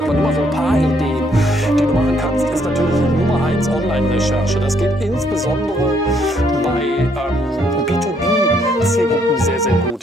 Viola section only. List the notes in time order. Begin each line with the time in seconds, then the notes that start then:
Already playing: D#4
0.10 C4
0.40 D#4
0.71 C4
1.02 D#4
1.33 C4
1.63 D#4
1.94 C4
2.24 D#4
2.55 F4
3.18 F4
3.83 D#4
4.48 G4
5.12 D#4
5.75 G#4
6.22 G4
6.37 F4
7.59 G#4
8.20 D5
8.66 C5
8.79 A#4
9.86 G4